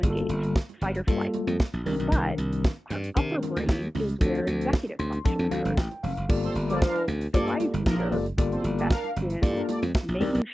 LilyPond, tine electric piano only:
\new Staff \with { instrumentName = "Tine electric piano" } { \time 4/4 \key g \minor \tempo 4 = 115 << { r1 | r1 | r4. c'''8 a''8 f''8 g''8 f''8 | r1 |
r1 | } \\ { <g bes f' aes' a'>4 r4 <g bes f' a'>4 r8 <ees c' d' bes'>8~ | <ees c' d' bes'>4 r4 <ees c' d' bes'>4 r4 | <f c' d' a'>4 r4 <f c' d' a'>4 r4 | <bes f' g' a' d''>4 r4 <bes f' g' a' d''>8 r4 <bes f' g' a' d''>16 r16 |
<bes f' g' a' d''>4 r4 <bes f' g' a' d''>8 r4 <c' ees' g' bes' d''>8 | } >> }